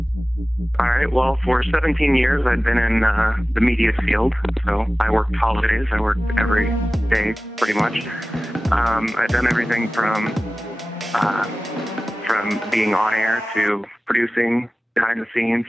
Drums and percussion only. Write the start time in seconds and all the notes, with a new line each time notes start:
6.94 kick, closed hi-hat
7.15 closed hi-hat
7.37 closed hi-hat
7.58 open hi-hat
7.79 snare, closed hi-hat
8.01 closed hi-hat
8.22 closed hi-hat
8.34 snare
8.44 closed hi-hat
8.55 cross-stick
8.65 kick, closed hi-hat
8.86 closed hi-hat
9.08 closed hi-hat
9.29 kick, open hi-hat
9.51 snare, closed hi-hat
9.72 closed hi-hat
9.94 closed hi-hat
10.15 closed hi-hat
10.26 cross-stick
10.36 kick, closed hi-hat
10.58 closed hi-hat
10.79 closed hi-hat
11.01 open hi-hat
11.22 snare, closed hi-hat
11.43 closed hi-hat
11.65 closed hi-hat
11.76 snare
11.87 closed hi-hat
11.98 cross-stick
12.08 kick, closed hi-hat
12.29 closed hi-hat
12.51 closed hi-hat
12.62 cross-stick
12.72 kick, open hi-hat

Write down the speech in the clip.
right. Well, for 17 years, I've been in uh, the media field. So I worked holidays. I worked every day, pretty much. Um, I've done everything from uh, from being on air to producing behind the scenes.